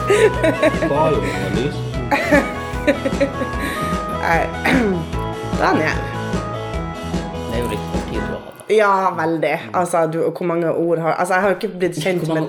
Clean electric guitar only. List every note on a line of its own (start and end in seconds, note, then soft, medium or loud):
0.00 0.14 B3 medium
0.00 0.14 G#4 medium
0.14 0.34 C#4 medium
0.14 0.33 A4 medium
0.34 0.54 A3 medium
0.34 0.53 F#4 loud
0.54 0.74 B3 medium
0.54 0.73 G#4 medium
0.74 0.93 D#4 medium
0.74 0.93 A4 medium
0.94 1.14 D#4 medium
0.94 1.13 B4 medium
1.14 1.34 D#4 medium
1.14 1.33 B4 medium
1.33 1.72 C#4 medium
1.33 1.71 A4 medium
1.74 1.94 A3 medium
1.74 1.94 F#4 medium
1.94 2.14 G#3 medium
1.94 2.14 E4 loud
2.15 2.34 A3 medium
2.15 2.33 F#4 medium
2.34 2.54 B3 medium
2.34 2.53 G#4 medium
2.54 2.92 B3 medium
2.54 2.92 G#4 medium
2.94 3.14 A3 medium
2.94 3.14 F#4 medium
3.14 3.34 B3 medium
3.14 3.34 G#4 medium
3.34 3.53 C#4 medium
3.34 3.54 A4 medium
3.54 3.74 G#3 medium
3.54 3.74 E4 loud
3.73 3.94 A3 medium
3.73 3.93 F#4 medium
3.94 4.14 B3 medium
3.94 4.13 G#4 medium
4.14 4.34 D#4 medium
4.14 4.32 B4 medium
4.33 4.54 E4 medium
4.33 4.53 B4 medium
4.53 4.91 B3 medium
4.53 4.91 G#4 medium
4.93 5.13 G#3 medium
4.93 5.12 E4 medium
5.13 5.32 A3 medium
5.13 5.32 E4 loud
5.33 5.54 A3 medium
5.33 5.52 F#4 medium
5.53 5.73 C#4 medium
5.53 5.72 G#4 medium
5.73 6.11 B3 medium
5.73 6.11 G#4 medium
6.13 6.34 A3 medium
6.13 6.32 F#4 medium
6.32 6.53 C#4 medium
6.32 6.53 G#4 medium
6.53 6.73 C#4 medium
6.53 6.74 A4 medium
6.73 6.94 G#3 medium
6.73 6.94 E4 medium
6.93 7.14 A3 medium
6.93 7.13 F#4 medium
7.13 7.34 B3 medium
7.13 7.33 G#4 medium
7.34 7.54 D#4 medium
7.34 7.53 B4 medium
7.54 7.74 E4 medium
7.54 7.74 B4 medium
7.74 8.12 B3 medium
7.74 8.12 G#4 medium
8.14 8.33 G#3 medium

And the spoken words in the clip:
Jeg ba jo om analyse. nei. Daniel. Det er jo litt kort tid du har hatt. da. Ja, veldig. Altså, du, hvor mange ord har Altså, jeg har jo ikke blitt kjent Hvor mange